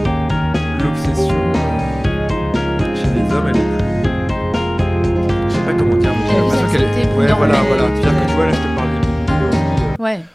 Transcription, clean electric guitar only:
X:1
M:4/4
L:1/8
Q:1/4=120
K:Ab
V:1 name="Clean electric guitar"
[B,G] [DB] [DA] [B,G]2 [A,F] [G,E]2 | [DA] [Ec] [DB] [CA]2 [A,F] [A,E]2 | [CA] [Ec] [FB] [CA]2 [B,G] [A,F]2 | [EA] [Ec] [EB] [CA]2 [A,F] [A,E]2 |
[B,G] [DB] [DA] [B,G]2 [A,F] [G,E]2 |]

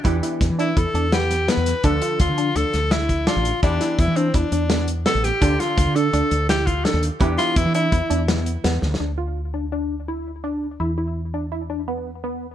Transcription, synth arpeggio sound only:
X:1
M:5/4
L:1/8
Q:1/4=168
K:Ddor
V:1 name="Synth arpeggio sound"
E E2 D E D B,2 B,2 | D F2 D D2 E2 D2 | E E2 D E D B,2 B,2 | D F2 D D2 E2 D2 |
E E2 D E D B,2 B,2 | D F2 D D2 E2 D2 | E E2 D E D B,2 B,2 |]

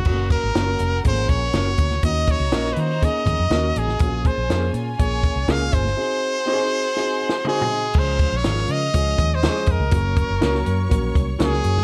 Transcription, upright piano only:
X:1
M:4/4
L:1/8
Q:1/4=122
K:Db
V:1 name="Upright piano"
[=A,B,DG] z [B,DG] z [F,A,B,D_A] z [B,DG] z | [B,DEG] z [B,DEF] z [B,DEA] z [B,DEG] z | [B,DFGA] z [B,DF=GA] z [B,DFA] z [B,DFA] z | [CEGA] z [CEG=GA] z [CE_GA] a [CEGAa] e |
[F,A,DFA] z [F,A,DEFB] z [F,A,DFA] z [F,A,DF=GA] z | [G,B,DGAB] z [G,B,DGB] z [G,B,DGB] z [G,B,DGB] z |]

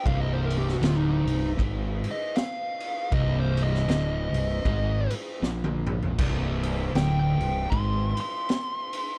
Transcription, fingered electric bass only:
X:1
M:4/4
L:1/8
Q:"Swing" 1/4=78
K:Bbmix
V:1 name="Fingered electric bass" clef=bass
C,,,2 D,,, C,,, A,,, z3 | C,,,2 D,,, C,,, A,,, z B,,,2 | C,,,2 D,,, C,,, A,,, z3 |]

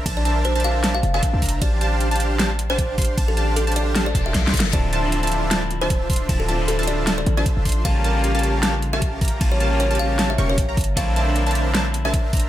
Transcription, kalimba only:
X:1
M:4/4
L:1/16
Q:"Swing 16ths" 1/4=154
K:Dm
V:1 name="Kalimba"
z d2 z c z f2 z f z f z4 | d2 z8 z c2 z3 | z A2 z A z d2 z d z e z4 | d2 z8 z c2 z3 |
z A2 z A z d2 z d z d z4 | f2 z8 z e2 z3 | z ^c2 z c z f2 z e z c z4 | f2 z8 z e2 z3 |]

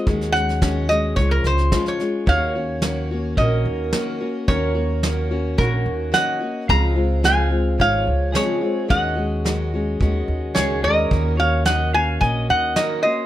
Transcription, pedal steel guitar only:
X:1
M:4/4
L:1/8
Q:1/4=109
K:Ebdor
V:1 name="Pedal steel guitar"
z8 | d4 B4 | B4 G2 e2 | f2 f2 d2 A2 |
e6 A B- | B d e f e e B c |]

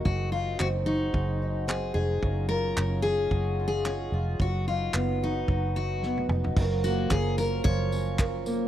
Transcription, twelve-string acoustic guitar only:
X:1
M:4/4
L:1/8
Q:"Swing 16ths" 1/4=111
K:F#
V:1 name="Twelve-string acoustic guitar"
F,, D ^B, F G, D B, D | F,, E C G F, E C E | F,, D B, F F, D B, D | [F,,A] A, C A E, C A A, |]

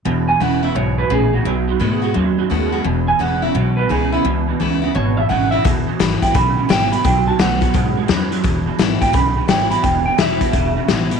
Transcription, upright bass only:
X:1
M:4/4
L:1/8
Q:"Swing" 1/4=172
K:E
V:1 name="Upright bass" clef=bass
E,,,2 E,,,2 B,,,2 ^A,,,2 | B,,,2 G,,2 D,,2 D,,2 | E,,,2 E,,,2 B,,,2 C,,2 | C,,2 C,,2 G,,,2 G,,,2 |
E,,,2 G,,, G,,, B,,,2 G,,,2 | B,,,2 B,,,2 B,,,2 E,,2 | E,,,2 G,,, G,,, B,,,2 G,,,2 | E,,,2 E,,,2 E,,,2 A,,,2 |]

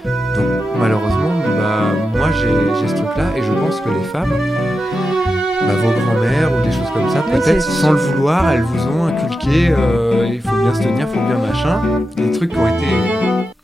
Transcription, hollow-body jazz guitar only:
X:1
M:3/4
L:1/8
Q:1/4=173
K:Bm
V:1 name="Hollow-body jazz guitar"
z2 [D,F,B,D] z [D,F,B,D] z | z2 [D,F,B,D] z [D,F,B,D] z | z2 [D,F,B,D] z [D,F,B,D] z | z2 [C,F,^A,C] z [C,F,A,C] z |
z2 [D,F,B,D] z [D,F,B,D] z | z2 [D,F,B,D] z [D,F,B,D] z | z2 [D,F,B,C] z [D,F,B,C] z | z2 [D,F,B,C] z [D,F,B,C] z |
[K:Em] z2 [E,G,B,E] z [E,G,B,E] z | z2 [G,A,CE] z [G,A,CE] z | z2 [G,A,CE] z [G,A,CE] z | z2 [A,B,DF] z [A,B,DF] z |
z2 [F,B,EF] z [F,B,EF] z |]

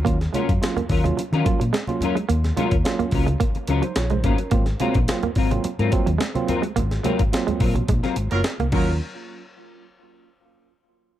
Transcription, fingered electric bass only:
X:1
M:4/4
L:1/16
Q:1/4=107
K:Ebdor
V:1 name="Fingered electric bass" clef=bass
E,,2 z G,, z2 E,,2 z E, z B,, z4 | E,,2 z E,, z2 D,,2 z2 D,, z B,,,2 A,,, z | A,,,2 z B,,, z2 A,,,2 z A,, z E,, z4 | A,,,2 z A,,, z2 B,,,2 B,,, z A,,, G,,, z C,, E,,2 |
z16 |]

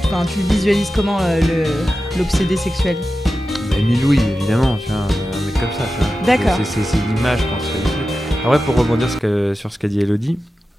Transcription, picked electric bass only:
X:1
M:4/4
L:1/16
Q:1/4=131
K:Ebmix
V:1 name="Picked electric bass" clef=bass
E,,2 E,,2 E,,2 E,,3 z E,,2 E,,2 B,,,2 | C,,2 C,,2 C,,2 C,,3 z C,,2 C,,2 F,,,2 | G,,,2 G,,,2 G,,,2 G,,,3 z G,,,2 G,,,2 G,,,2 | F,,,2 F,,,2 F,,,2 F,,,3 z F,,,2 F,,,2 D,,2 |
E,,2 E,,2 E,,2 E,,3 z E,,2 E,,2 B,,,2 |]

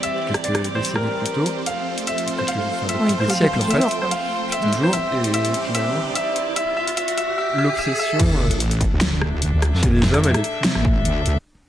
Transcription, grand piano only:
X:1
M:4/4
L:1/16
Q:"Swing 16ths" 1/4=147
K:Dm
V:1 name="Grand piano"
e3 z d2 z c z B6 z | f3 z e2 z c f3 z e2 z c | f3 z e2 z c f3 z e2 z c | e3 z e3 z e3 z e3 z |
e2 e2 e2 e2 e2 e2 e2 e2 | z16 | z16 |]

